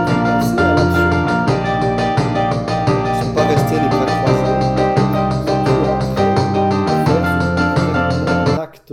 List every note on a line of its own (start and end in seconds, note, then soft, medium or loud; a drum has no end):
0.07 0.52 A#1 medium
0.07 0.74 A#3 soft
0.07 0.24 D4 soft
0.07 0.55 D4 soft
0.07 0.55 F4 soft
0.07 0.24 A#4 soft
0.07 0.55 A#4 medium
0.07 0.24 D5 soft
0.07 0.24 F5 soft
0.07 pandeiro medium
0.25 0.40 A#4 soft
0.25 0.40 D5 medium
0.25 0.41 F5 medium
0.25 pandeiro soft
0.41 muted cavaquinho stroke soft
0.41 pandeiro medium
0.58 0.74 F2 medium
0.58 0.89 D4 medium
0.58 0.89 F4 medium
0.58 0.89 A#4 medium
0.58 0.93 A#4 soft
0.58 0.93 D5 medium
0.58 0.92 F5 medium
0.58 pandeiro medium
0.77 1.28 F2 medium
0.77 1.44 F3 soft
0.77 pandeiro medium
0.94 1.42 D4 medium
0.94 1.42 F4 medium
0.94 1.10 A#4 medium
0.94 1.42 A#4 medium
0.94 1.10 D5 medium
0.94 1.11 F5 medium
0.94 pandeiro soft
1.10 1.27 D4 soft
1.10 1.28 A#4 soft
1.10 1.27 D5 soft
1.10 1.26 F5 soft
1.10 pandeiro medium
1.27 1.44 A#1 medium
1.27 1.45 A#4 soft
1.27 1.45 D5 soft
1.27 1.44 F5 medium
1.27 pandeiro medium
1.46 2.06 A#1 medium
1.46 2.14 A#3 medium
1.46 1.63 D4 soft
1.46 1.77 D#4 medium
1.46 1.63 G4 soft
1.46 1.77 G4 soft
1.46 1.63 D5 medium
1.46 1.77 D5 medium
1.46 1.64 D#5 soft
1.46 pandeiro medium
1.64 1.98 G4 soft
1.64 1.97 D5 medium
1.64 1.97 D#5 soft
1.64 pandeiro soft
1.81 2.29 D#4 medium
1.81 2.29 G4 medium
1.81 2.29 D5 medium
1.81 pandeiro soft
1.98 2.16 G4 medium
1.98 2.15 D5 medium
1.98 2.15 D#5 medium
1.98 pandeiro medium
2.17 2.61 A#1 medium
2.17 2.84 A#3 soft
2.17 2.33 D4 soft
2.17 2.33 G4 soft
2.17 2.33 D5 soft
2.17 2.34 D#5 soft
2.17 pandeiro medium
2.35 2.82 D#4 medium
2.35 2.82 G4 medium
2.35 2.50 G4 soft
2.35 2.51 D5 medium
2.35 2.82 D5 medium
2.35 2.51 D#5 medium
2.35 pandeiro soft
2.51 muted cavaquinho stroke soft
2.51 pandeiro medium
2.67 2.83 A#1 medium
2.67 2.86 G4 soft
2.67 2.85 D5 medium
2.67 2.85 D#5 medium
2.67 pandeiro medium
2.87 3.31 A#1 medium
2.87 3.53 A#3 soft
2.87 3.03 D4 soft
2.87 3.34 D#4 soft
2.87 3.03 G4 medium
2.87 3.34 G4 soft
2.87 3.34 D5 medium
2.87 3.03 D5 soft
2.87 3.04 D#5 medium
2.87 pandeiro medium
3.04 3.20 G4 medium
3.04 3.21 D5 medium
3.04 3.20 D#5 medium
3.04 pandeiro soft
3.21 muted cavaquinho stroke soft
3.21 pandeiro medium
3.37 3.53 A#1 medium
3.37 3.85 D#4 medium
3.37 3.86 G4 medium
3.37 3.73 G4 soft
3.37 3.72 D5 medium
3.37 3.86 D5 medium
3.37 3.72 D#5 medium
3.37 pandeiro medium
3.56 4.01 A#1 medium
3.56 4.23 A#3 medium
3.56 pandeiro medium
3.74 3.90 G4 soft
3.74 3.90 D5 medium
3.74 3.91 D#5 medium
3.74 pandeiro soft
3.90 4.07 D4 soft
3.90 4.12 D#4 soft
3.90 4.12 G4 soft
3.90 4.07 G4 soft
3.90 4.12 D5 medium
3.90 4.05 D5 soft
3.90 4.06 D#5 medium
3.90 pandeiro medium
4.07 4.23 A#1 medium
4.07 4.25 G4 soft
4.07 4.24 D5 medium
4.07 4.24 D#5 medium
4.07 pandeiro medium
4.25 4.86 C2 medium
4.25 4.93 C4 medium
4.25 4.42 D4 soft
4.25 4.73 D#4 soft
4.25 4.43 G4 soft
4.25 4.74 G4 medium
4.25 4.43 C5 soft
4.25 4.74 D5 medium
4.25 4.42 D#5 soft
4.25 pandeiro medium
4.44 4.77 G4 soft
4.44 4.76 C5 soft
4.44 4.75 D#5 medium
4.44 pandeiro soft
4.61 pandeiro medium
4.76 5.08 D#4 medium
4.76 5.08 G4 medium
4.76 4.95 G4 medium
4.76 4.94 C5 medium
4.76 5.08 D5 medium
4.76 4.94 D#5 medium
4.76 pandeiro medium
4.96 5.41 C2 medium
4.96 5.63 G3 medium
4.96 5.12 D4 soft
4.96 5.13 G4 soft
4.96 5.13 C5 soft
4.96 5.12 D#5 soft
4.96 pandeiro medium
5.14 5.43 D#4 medium
5.14 5.43 G4 medium
5.14 5.29 G4 medium
5.14 5.29 C5 medium
5.14 5.44 D5 medium
5.14 5.29 D#5 medium
5.14 pandeiro soft
5.30 muted cavaquinho stroke soft
5.30 pandeiro medium
5.47 5.63 C2 medium
5.47 5.60 D#4 soft
5.47 5.60 G4 medium
5.47 5.65 G4 soft
5.47 5.64 C5 medium
5.47 5.60 D5 medium
5.47 5.64 D#5 medium
5.47 pandeiro medium
5.65 6.11 C2 medium
5.65 6.33 C4 soft
5.65 5.82 D4 soft
5.65 5.99 D#4 soft
5.65 5.82 G4 soft
5.65 5.99 G4 medium
5.65 5.83 C5 soft
5.65 6.00 D5 medium
5.65 5.82 D#5 medium
5.65 pandeiro medium
5.83 5.99 G4 soft
5.83 5.99 C5 medium
5.83 5.99 D#5 medium
5.83 pandeiro soft
6.00 muted cavaquinho stroke soft
6.00 pandeiro soft
6.16 6.33 G2 medium
6.16 6.47 D#4 medium
6.16 6.48 G4 medium
6.16 6.52 G4 medium
6.16 6.52 C5 medium
6.16 6.48 D5 medium
6.16 6.51 D#5 medium
6.16 pandeiro medium
6.36 6.87 G2 medium
6.36 7.03 G3 medium
6.36 pandeiro medium
6.54 7.01 D#4 medium
6.54 7.01 G4 medium
6.54 6.70 G4 medium
6.54 6.70 C5 medium
6.54 7.01 D5 medium
6.54 6.70 D#5 medium
6.54 pandeiro soft
6.70 6.87 D4 soft
6.70 6.87 G4 soft
6.70 6.87 C5 soft
6.70 6.86 D#5 soft
6.70 pandeiro medium
6.87 7.03 D#2 medium
6.87 7.05 G4 soft
6.87 7.05 C5 medium
6.87 7.04 D#5 medium
6.87 pandeiro medium
7.06 7.66 F2 medium
7.06 7.73 F3 soft
7.06 7.39 C4 medium
7.06 7.22 D4 soft
7.06 7.39 D4 medium
7.06 7.22 A4 soft
7.06 7.39 A4 medium
7.06 7.23 D5 soft
7.06 7.22 F5 soft
7.06 pandeiro medium
7.23 7.58 A4 soft
7.23 7.57 D5 medium
7.23 7.56 F5 medium
7.23 pandeiro soft
7.40 pandeiro medium
7.57 7.87 C4 medium
7.57 7.87 D4 soft
7.57 7.88 A4 medium
7.57 7.75 A4 soft
7.57 7.74 D5 medium
7.57 7.74 F5 medium
7.57 pandeiro medium
7.76 8.21 F2 medium
7.76 8.43 C3 medium
7.76 7.92 D4 soft
7.76 7.93 A4 soft
7.76 7.93 D5 soft
7.76 7.93 F5 soft
7.76 pandeiro medium
7.94 8.23 C4 medium
7.94 8.24 D4 medium
7.94 8.24 A4 medium
7.94 8.09 A4 medium
7.94 8.10 D5 medium
7.94 8.10 F5 medium
7.94 pandeiro soft
8.10 muted cavaquinho stroke soft
8.10 pandeiro medium
8.27 8.43 F2 medium
8.27 8.40 C4 medium
8.27 8.40 D4 medium
8.27 8.40 A4 medium
8.27 8.45 A4 soft
8.27 8.44 D5 medium
8.27 8.44 F5 medium
8.27 pandeiro medium
8.46 8.58 F2 medium
8.46 8.58 F3 soft
8.46 8.58 C4 soft
8.46 8.58 D4 soft
8.46 8.58 A4 medium
8.46 8.58 A4 soft
8.46 8.58 D5 medium
8.46 8.58 F5 medium
8.46 pandeiro medium